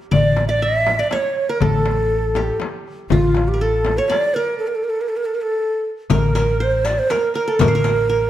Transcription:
0.11 A1 D5, frame drum, darbuka dum
0.36 darbuka tek, frame drum
0.48 D5 E5
0.62 E5, darbuka ka
0.87 darbuka tek, frame drum
0.99 D5
1.11 C#5, darbuka tek, frame drum
1.36 darbuka ka
1.49 A#4
1.60 A1 A4, darbuka dum, frame drum
1.85 darbuka tek, frame drum
2.12 darbuka ka
2.35 G4, darbuka tek, frame drum
2.60 darbuka tek, frame drum
2.87 darbuka ka
3.10 A1 F4, frame drum, darbuka dum
3.35 darbuka tek, frame drum
3.48 G4
3.54 A#4
3.61 A4, darbuka ka
3.85 darbuka tek, frame drum
3.98 C#5
4.09 D5, darbuka tek, frame drum
4.34 A#4, darbuka ka
4.59 A4
4.67 A#4
4.75 A4
4.84 A#4
4.90 A4
5.01 A#4
5.09 A4
5.17 A#4
5.25 A4
5.35 A#4
5.42 A4
6.10 A1 A#4, riq, darbuka dum, frame drum
6.35 A#4, riq, darbuka tek, frame drum
6.60 C5
6.85 D5, riq, darbuka tek, frame drum
6.99 C5
7.10 A#4, riq, darbuka tek, frame drum
7.34 A#4, riq, darbuka ka
7.48 A4
7.59 A1 A#4, riq, darbuka dum, frame drum
7.68 C5
7.75 A#4
7.84 riq, darbuka tek, frame drum
8.09 A#4

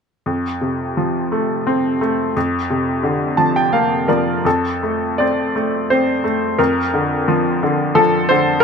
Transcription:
0.26 F2
0.61 C3
0.97 F3
1.32 A3
1.67 C4
2.01 A3
2.37 F2
2.70 C3
3.03 D3
3.37 F3 A5
3.56 G5
3.73 A#3 F5
4.08 F3 A#4 D5
4.45 F2 A4
4.83 A3
5.18 C4 D5
5.56 A3
5.90 C4 C5
6.24 A3
6.58 F2 A#4
6.94 D3
7.28 F3
7.63 D3
7.95 F3 A4
8.29 D3 C5
8.60 A#4

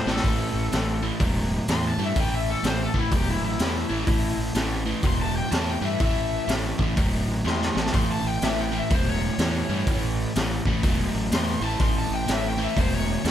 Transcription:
Already playing: C5
0.06 A1 A2 E3, snare
0.12 A4
0.17 snare
0.24 A1 A2 E3, kick, open hi-hat
0.54 A1
0.72 A1 A2 E3, snare, open hi-hat
1.03 A2 E3
1.20 E1 A2 F#3, kick, open hi-hat
1.68 E2 A2 E3 C6, snare, open hi-hat
1.88 A5
1.97 G2 A2 E3
2.04 E5
2.16 A1 A2 E3, kick, open hi-hat
2.20 G5
2.35 E5
2.50 A4
2.63 A1 A2 E3 C5, snare, open hi-hat
2.83 A4
2.94 A1 A2 E3, kick
2.99 E4
3.11 E1 A2 F#3 G4, kick, open hi-hat
3.30 E4
3.41 A1
3.45 E4
3.59 E2 A2 E3, snare, open hi-hat
3.89 A1 A2 E3
4.07 A1 A2 E3, kick, open hi-hat
4.37 A1
4.55 A1 A2 E3, snare, open hi-hat
4.86 A2 E3
5.03 E1 A2 F#3 C6, kick, open hi-hat
5.22 A5
5.38 G5
5.51 E2 A2 E3 A5, snare, open hi-hat
5.70 G5
5.81 G2 A2 E3 E5
5.99 A1 A2 E3, kick, open hi-hat
6.04 E5
6.48 A1 A2 E3, snare, open hi-hat
6.78 A1 A2 E3, kick
6.96 E1 A2 F#3, kick, open hi-hat
7.27 A1
7.45 E2 A2 E3 C6, snare
7.62 snare
7.75 A1 A2 E3 A5, snare
7.86 snare
7.93 A1 A2 E3 C6, kick, open hi-hat
8.12 A5
8.23 A1 G5
8.42 A1 A2 E3 E5, snare, open hi-hat
8.60 G5
8.72 A2 E3
8.78 E5
8.90 E1 A2 F#3 C5, kick, open hi-hat
9.08 C#5
9.38 E2 A2 E3, snare, open hi-hat
9.69 G2 A2 E3
9.86 A1 A2 E3, kick, open hi-hat
10.35 A1 A2 E3, snare, open hi-hat
10.66 A1 A2 E3, kick
10.83 E1 A2 F#3, kick, open hi-hat
11.14 A1
11.31 E2 A2 E3 C6, snare, open hi-hat
11.61 A1 A2 E3 A5
11.80 A1 A2 E3 C6, kick, open hi-hat
11.98 A5
12.10 A1 G5
12.28 A1 A2 E3, snare, open hi-hat
12.32 E5
12.48 G5
12.58 A2 E3
12.63 E5
12.76 E1 A2 F#3 C5, kick, open hi-hat
12.94 C#5
13.24 E2 A2 E3, snare, open hi-hat

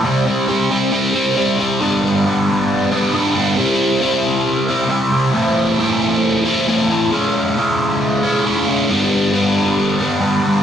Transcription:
0.03 C3 G3 C4
0.26 C3 G3 C4
0.47 C3 G3 C4
0.70 C3 G3 C4
0.92 C3 G3 C4
1.14 C3 G3 C4
1.36 C3 G3 C4
1.59 C3 G3 C4
1.80 G2 D3 G3 B3 D4
2.26 D3 G3 B3 D4
2.91 G3 B3 D4
3.13 G2 D3 G3 B3 D4
3.35 G3 B3 D4
3.57 C3 G3 C4 E4
4.01 C3 G3 C4 E4
4.68 G3 C4 E4
4.89 C3 G3 C4 E4
5.12 G3 C4 E4
5.34 A2 E3 A3 C4 E4
5.78 E3 A3 C4 E4
6.45 A3 C4 E4
6.67 A2 E3 A3 C4 E4
6.89 A3 C4 E4
7.11 C#3 G#3 C#4 E4
7.56 C#3 G#3 C#4 E4
8.23 G#3 C#4 E4
8.45 C#3 G#3 C#4 E4
8.67 G#3 C#4 E4
8.89 G2 D3 G3 B3 D4
9.32 D3 G3 B3 D4
9.99 G3 B3 D4
10.20 G2 D3 G3 B3 D4
10.44 G3 B3 D4

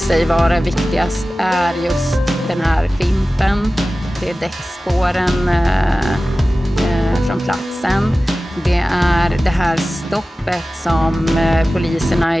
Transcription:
0.01 E1 G3 G4, ride, shaker
0.27 shaker
0.39 C3 G3 B3, kick, ride, high conga, shaker
0.64 G1, ride, shaker
0.76 A3 A4, snare, hi-hat pedal, ride, high conga, low conga, shaker
1.02 snare, high conga, shaker
1.15 ride, low conga, shaker
1.39 shaker
1.51 C4 C5, ride, shaker
1.78 shaker
1.89 F1 D4 D5, ride, shaker
2.13 C4 C5, kick, ride, high conga, shaker
2.27 C3 G3 B4, snare, hi-hat pedal, ride, shaker
2.52 high conga, shaker
2.65 F#1, kick, snare, ride, low conga, shaker
2.89 snare, shaker
3.02 F1, kick, ride, shaker
3.27 shaker
3.39 D3 G3 A3, kick, ride, high conga, shaker
3.64 A1, ride, shaker
3.77 snare, hi-hat pedal, ride, high conga, low conga, shaker
4.02 snare, high conga, shaker
4.15 ride, low conga, shaker
4.39 shaker
4.52 ride, shaker
4.78 shaker
4.89 G1, kick, ride, shaker
5.14 ride, high conga, shaker
5.27 E1 D3 G#3 C4, snare, hi-hat pedal, ride, shaker
5.52 kick, high conga, shaker
5.64 F1, snare, ride, low conga, shaker
5.89 snare, shaker
6.01 E1 C3 G3 B3 G4, ride, shaker
6.26 shaker
6.39 kick, ride, high conga, shaker
6.64 G1, ride, shaker
6.76 A3 A4, snare, hi-hat pedal, ride, high conga, low conga, shaker
7.02 high conga, shaker
7.13 C3 G3 B3 B4, ride, low conga, shaker
7.38 ride, shaker
7.53 ride, shaker
7.77 shaker
7.89 F1, ride, shaker
8.13 kick, ride, high conga, shaker
8.26 snare, hi-hat pedal, ride, shaker
8.51 high conga, shaker
8.64 F#1, kick, snare, ride, low conga, shaker
8.89 snare, ride, shaker
9.00 F1 D3 G3 C4 E4, kick, ride
9.39 kick, ride
9.65 ride
9.77 snare, hi-hat pedal, ride
10.02 snare
10.15 ride
10.39 A1
10.52 ride
10.89 G1 D3 G3 C4 E4, kick, ride
11.14 ride
11.26 E1 D3 G3 C4 E4, snare, hi-hat pedal, ride
11.53 kick
11.63 G1, snare, ride
11.89 snare
12.01 E1 D3 G3 C4 E4, ride

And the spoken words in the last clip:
sig vara viktigast är just den här fimpen. Det är däckspåren eh, eh, från platsen. Det är det här stoppet som eh, poliserna